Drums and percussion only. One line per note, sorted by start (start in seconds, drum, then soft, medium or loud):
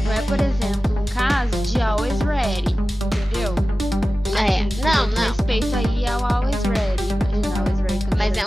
0.16 open hi-hat loud
0.28 closed hi-hat medium
0.39 kick loud
0.39 closed hi-hat medium
0.62 open hi-hat loud
0.74 closed hi-hat medium
0.84 kick loud
0.84 closed hi-hat medium
1.07 open hi-hat loud
1.19 closed hi-hat medium
1.30 kick loud
1.30 snare loud
1.30 closed hi-hat medium
1.53 open hi-hat loud
1.64 closed hi-hat medium
1.75 kick loud
1.75 closed hi-hat medium
1.98 open hi-hat loud
2.10 open hi-hat medium
2.21 kick loud
2.21 closed hi-hat medium
2.43 open hi-hat loud
2.55 closed hi-hat medium
2.66 kick loud
2.66 closed hi-hat medium
2.89 open hi-hat loud
3.01 closed hi-hat medium
3.12 kick loud
3.12 snare loud
3.12 closed hi-hat medium
3.34 open hi-hat loud
3.46 closed hi-hat medium
3.57 kick loud
3.57 closed hi-hat medium
3.80 open hi-hat loud
3.92 closed hi-hat medium
4.03 kick loud
4.03 closed hi-hat medium
4.25 open hi-hat loud
4.37 closed hi-hat medium
4.48 kick loud
4.48 closed hi-hat medium
4.71 open hi-hat loud
4.83 closed hi-hat medium
4.93 kick loud
4.93 snare loud
4.93 closed hi-hat medium
5.16 open hi-hat loud
5.28 closed hi-hat medium
5.39 kick loud
5.39 closed hi-hat medium
5.62 open hi-hat loud
5.74 open hi-hat medium
5.84 kick loud
5.84 closed hi-hat medium
6.07 open hi-hat loud
6.19 closed hi-hat medium
6.30 kick loud
6.30 closed hi-hat medium
6.53 open hi-hat loud
6.65 closed hi-hat medium
6.75 kick loud
6.75 snare loud
6.75 closed hi-hat medium
6.98 open hi-hat loud
7.10 closed hi-hat medium
7.21 kick loud
7.21 closed hi-hat medium
7.43 open hi-hat loud
7.55 closed hi-hat medium
7.66 kick loud
7.66 closed hi-hat medium
7.89 open hi-hat loud
8.01 closed hi-hat medium
8.12 kick loud
8.12 closed hi-hat medium
8.34 open hi-hat loud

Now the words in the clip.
não é, por exemplo, o caso de Always Ready, entendeu? É, assim, não, não. respeito aí ao Always Ready. Imagina, Always Ready campeão Mas é